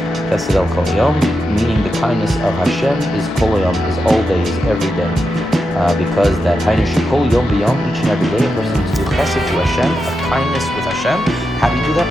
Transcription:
Already playing: harmonium E2, picked electric bass E3, distorted electric guitar E3 A3 D4 F#4, tonewheel organ A4 D5 F#5 B5
0.15 distorted electric guitar A3, closed hi-hat
0.32 shaker
0.50 picked electric bass E2, distorted electric guitar E2, kick, closed hi-hat, shaker
0.68 shaker
0.85 distorted electric guitar F#4, closed hi-hat, shaker
1.21 distorted electric guitar D4, snare, closed hi-hat, shaker
1.40 shaker
1.57 distorted electric guitar A3, closed hi-hat, shaker
1.76 kick
1.93 picked electric bass E3, distorted electric guitar E3, closed hi-hat, shaker
2.29 distorted electric guitar A3, kick, closed hi-hat, shaker
2.47 shaker
2.65 picked electric bass E3, distorted electric guitar D4, snare, closed hi-hat, shaker
2.82 shaker
3.01 distorted electric guitar A3, closed hi-hat, shaker
3.19 shaker
3.36 picked electric bass E2, distorted electric guitar E2, tonewheel organ E5, kick, closed hi-hat, shaker
3.55 shaker
3.74 distorted electric guitar F#4, closed hi-hat
4.08 distorted electric guitar D4, snare, closed hi-hat, shaker
4.27 shaker
4.45 distorted electric guitar A3, closed hi-hat, shaker
4.63 kick
4.80 distorted electric guitar E3, picked electric bass E3, closed hi-hat, shaker
5.16 distorted electric guitar A3, kick, closed hi-hat, shaker
5.35 snare, shaker
5.52 picked electric bass E3, distorted electric guitar D4, snare, closed hi-hat, shaker
5.71 shaker
5.87 distorted electric guitar A3, closed hi-hat, shaker
6.06 shaker
6.24 distorted electric guitar E2, picked electric bass E2, kick, closed hi-hat, shaker
6.42 shaker
6.60 distorted electric guitar F#4, closed hi-hat, shaker
6.77 kick, shaker
6.94 distorted electric guitar D4, snare, closed hi-hat, shaker
7.30 distorted electric guitar A3, kick, closed hi-hat, shaker
7.50 kick
7.67 distorted electric guitar E3, picked electric bass E3, high tom, shaker
8.03 distorted electric guitar A3, snare, shaker
8.21 snare, shaker
8.38 picked electric bass B2, distorted electric guitar D4, snare, shaker
8.57 picked electric bass A2, shaker
8.74 picked electric bass F#2, distorted electric guitar A3, kick, shaker
8.93 picked electric bass E2, kick, shaker
9.11 distorted electric guitar E2 B2 E3, picked electric bass E2, tonewheel organ E4 G4 B4 G5, lead electric guitar G4, kick, crash
9.30 muted distorted electric guitar stroke
9.46 picked electric bass E2, distorted electric guitar E2 B2 E3, lead electric guitar B4, ride
9.65 distorted electric guitar B2 E3, kick
9.82 distorted electric guitar E2 B2 E3, snare, ride
10.02 lead electric guitar A4
10.19 lead electric guitar C#5, ride
10.25 lead electric guitar B4
10.34 lead electric guitar C#5
10.55 lead electric guitar B4, ride
10.72 distorted electric guitar B2 E3
10.91 distorted electric guitar E2 B2 E3, lead electric guitar C#5, ride
11.09 muted distorted electric guitar stroke
11.26 picked electric bass B1, distorted electric guitar E2 B2 E3, lead electric guitar D5, snare, ride
11.63 picked electric bass A1, distorted electric guitar A2 E3 A3, tonewheel organ D4 A4 E5, lead electric guitar C#5, kick, snare, ride
11.81 distorted electric guitar E3 A3, snare
11.98 distorted electric guitar A2 E3 A3, lead electric guitar D5, ride

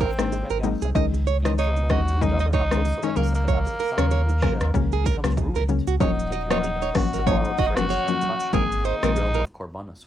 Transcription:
0.00 tenor saxophone C4, nylon-string guitar A#4, kick, low bongo, shaker
0.19 sub bass G#1, synth pluck G#3 A#3 C4 D#4, cross-stick, shaker
0.32 high bongo, shaker
0.50 sub bass G#1, nylon-string guitar A#4, shaker
0.63 synth pluck G#3 A#3 C4 D#4, low conga, shaker
0.82 sub bass C2, nylon-string guitar G#4, shaker
0.95 sub bass C#2, synth pluck D#3 G#3 C#4 D#4, nylon-string guitar D#5, kick, low conga, shaker
1.14 high bongo, shaker
1.27 nylon-string guitar C#5, low bongo, shaker
1.45 synth pluck D#3 G#3 C#4 D#4, nylon-string guitar D#5, cross-stick, shaker
1.58 tenor saxophone D#4, nylon-string guitar C#5, high bongo, shaker
1.76 low bongo, shaker
1.90 sub bass D#2, synth pluck D#3 G#3 C#4 D#4, tenor saxophone F#4, nylon-string guitar D#5, kick, cross-stick, shaker
2.08 shaker
2.21 synth pluck D#3 G#3 C#4 D#4, tenor saxophone D#4, kick, low conga, shaker
2.39 tenor saxophone D#4, nylon-string guitar D#5, shaker
2.53 sub bass C#2, tenor saxophone D#4, nylon-string guitar C#5, kick, low bongo, shaker
2.71 synth pluck D#3 G#3 C#4 D#4, cross-stick, shaker
2.85 high bongo, shaker
3.02 synth pluck D#3 G#3 C#4 D#4, tenor saxophone C#4, nylon-string guitar C#5, shaker
3.16 sub bass C#2, synth pluck C#3 F#3 A#3 C#4, tenor saxophone A#3, nylon-string guitar A#4, low conga, shaker
3.35 tenor saxophone A#3, shaker
3.48 nylon-string guitar C#5, kick, low conga, shaker
3.66 high bongo, shaker
3.79 nylon-string guitar A#4, low bongo, shaker
3.97 sub bass D#2, synth pluck C#3 F#3 A#3 C#4, nylon-string guitar C#5, cross-stick, shaker
4.11 nylon-string guitar C#5, high bongo, shaker
4.29 low bongo, shaker
4.42 synth pluck C#3 F#3 A#3 C#4, nylon-string guitar A#4, kick, cross-stick, shaker
4.61 sub bass D#2, cross-stick, shaker
4.74 sub bass C#2, synth pluck C#3 F#3 A#3 C#4, kick, low conga, shaker
4.92 nylon-string guitar G#4, shaker
5.06 nylon-string guitar A#4, kick, low bongo, shaker
5.24 sub bass C#2, synth pluck C#3 F#3 A#3 C#4, cross-stick, shaker
5.37 kick, high bongo, shaker
5.55 sub bass C#2, nylon-string guitar A#4, shaker
5.69 synth pluck C#3 F#3 A#3 C#4, low conga, shaker
5.87 sub bass C#2, nylon-string guitar F#4, shaker
6.00 sub bass D#1, brass ensemble D#3 C#4 F#5, synth pluck F3 F#3 A#3 C#4, tenor saxophone D#4, nylon-string guitar C#5, kick, low conga, shaker
6.19 shaker
6.32 nylon-string guitar D#5, shaker
6.50 synth pluck F3 F#3 A#3 C#4, tenor saxophone D#4, nylon-string guitar C#5, cross-stick, shaker
6.63 high bongo, shaker
6.82 nylon-string guitar C#5, low bongo, shaker
6.95 sub bass G#1, synth pluck F3 F#3 A#3 C#4, tenor saxophone F#4, kick, cross-stick, open hi-hat, shaker
7.13 nylon-string guitar A#4, shaker
7.27 synth pluck F3 F#3 A#3 C#4, tenor saxophone D#4, nylon-string guitar C#5, kick, low conga, shaker
7.45 shaker
7.58 sub bass F#1, tenor saxophone F#4, nylon-string guitar D#5, kick, low bongo, shaker
7.67 tenor saxophone D#4
7.75 synth pluck F3 F#3 A#3 C#4, tenor saxophone F#4, cross-stick, shaker
7.90 nylon-string guitar C#5, high bongo, shaker
8.08 synth pluck F3 F#3 A#3 C#4, shaker
8.21 low conga, shaker
8.40 shaker
8.53 sub bass G#1, brass ensemble C3 A#3 G#4, synth pluck D#3 G#3 A#3 C4, tenor saxophone G#4, nylon-string guitar A#4, kick, low conga, shaker
8.72 shaker
8.85 tenor saxophone D#4, nylon-string guitar C5, shaker
9.03 sub bass A#1, synth pluck D#3 G#3 A#3 C4, nylon-string guitar A#4, cross-stick, shaker
9.16 high bongo, shaker
9.34 nylon-string guitar A#4, low bongo, shaker

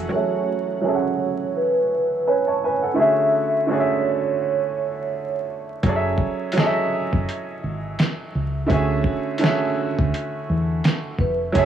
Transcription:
Already playing: upright piano F#3 C#4 A4 E5 G#5, ambient pad A3 F#4
0.09 upright piano F#3 C#4 G#4
0.13 upright piano A4 E5, vibraphone C#5
0.81 upright piano F#3 C#4 G#4, vibraphone C#5
0.86 upright piano A4 E5
0.95 upright piano F#5
1.57 vibraphone B4
2.27 upright piano B4 G#5, vibraphone C#5
2.47 upright piano C#5 A5
2.64 upright piano B4 G#5
2.83 upright piano A4 F#5
2.94 upright piano D3 A3 C#4
2.98 upright piano F#4 G#4 E5, vibraphone E5
3.67 upright piano D3 A3 C#4 F#4
3.71 upright piano G#4 D5, vibraphone C#5
3.80 upright piano E5
4.42 vibraphone C#5
5.83 fingered electric bass F#1, upright piano F#3 C#4 G#4, kick, closed hi-hat
5.88 upright piano A4 D5
5.96 upright piano E5
6.18 kick
6.52 upright piano F#3 C#4, closed hi-hat
6.57 upright piano G#4 A4 D#5, snare
6.66 upright piano E5
7.13 fingered electric bass F#1, kick
7.29 closed hi-hat
7.63 fingered electric bass G#1
7.99 snare, closed hi-hat
8.35 fingered electric bass C#2
8.66 upright piano D3 A3 C#4, kick, closed hi-hat
8.70 fingered electric bass D2, upright piano F#4 G#4 E5
9.04 kick
9.38 upright piano D3 A3 C#4, closed hi-hat
9.43 upright piano F#4 G#4 E5, snare
9.99 fingered electric bass D2, kick
10.14 closed hi-hat
10.50 fingered electric bass E2
10.84 snare, closed hi-hat
11.18 fingered electric bass F1, vibraphone B4, kick
11.52 fingered electric bass F#1, upright piano F#3 C#4 G#4, vibraphone C#5, kick, closed hi-hat, shaker
11.58 upright piano A4 E5

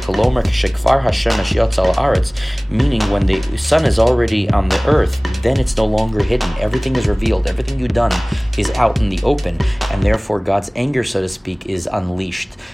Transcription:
Already playing: 808-style bass A1
0.02 closed hi-hat
0.14 cross-stick
0.24 808-style bass D1, kick, closed hi-hat
0.45 808-style bass A1, kick, closed hi-hat
0.66 closed hi-hat
0.87 closed hi-hat
1.09 808-style bass A1, kick
1.30 clap, closed hi-hat
1.51 808-style bass A1, kick
1.72 closed hi-hat
1.84 cross-stick
1.94 closed hi-hat
2.15 808-style bass G1, kick, closed hi-hat
2.37 closed hi-hat
2.58 closed hi-hat
2.79 808-style bass G1, kick, cross-stick
3.00 clap, closed hi-hat
3.22 808-style bass G1, kick
3.33 cross-stick
3.43 closed hi-hat
3.54 808-style bass D2
3.64 closed hi-hat
3.71 closed hi-hat
3.79 closed hi-hat
3.86 808-style bass C2, kick, closed hi-hat
3.93 closed hi-hat
4.00 closed hi-hat
4.07 closed hi-hat
4.28 808-style bass G2, closed hi-hat
4.49 808-style bass C2, kick
4.71 clap, closed hi-hat
4.92 808-style bass C2, kick
5.13 closed hi-hat
5.25 cross-stick
5.34 closed hi-hat
5.56 808-style bass D1, kick, closed hi-hat
5.77 closed hi-hat
5.98 closed hi-hat
6.20 808-style bass D1, kick, cross-stick
6.41 clap, closed hi-hat
6.62 808-style bass A1
6.74 cross-stick
6.83 closed hi-hat
6.95 cross-stick
7.04 808-style bass D1, kick, closed hi-hat
7.26 808-style bass A1, kick, closed hi-hat
7.47 closed hi-hat
7.68 closed hi-hat
7.90 808-style bass A1, kick
8.11 clap, closed hi-hat
8.32 808-style bass A1, kick
8.53 closed hi-hat
8.65 cross-stick
8.75 closed hi-hat
8.96 808-style bass G1, kick, closed hi-hat
9.17 closed hi-hat
9.38 closed hi-hat
9.60 808-style bass G1, kick, cross-stick
9.81 clap, closed hi-hat
10.02 808-style bass G1, kick

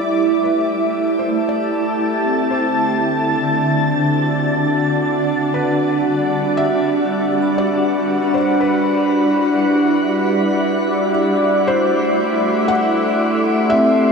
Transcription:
Already playing: ambient pad A3 E4 D5
0.44 felt piano B4
0.81 ambient pad G4 A5
1.19 felt piano C5
1.49 felt piano D5
2.25 vibraphone C4
2.51 ambient pad D3, felt piano C5
2.70 ambient pad D4
3.54 ambient pad F#4
5.54 ambient pad G3, felt piano B4
6.57 felt piano E5
6.81 ambient pad B4
7.42 vibraphone B5
7.58 felt piano D5
8.22 vibraphone D4
8.34 felt piano C5
8.60 felt piano B4
8.84 ambient pad E4
9.54 ambient pad D5
11.65 ambient pad A3, synth drone A3, felt piano C5
12.68 felt piano F#5
13.02 ambient pad G4 C6
13.70 vibraphone C4, felt piano E5

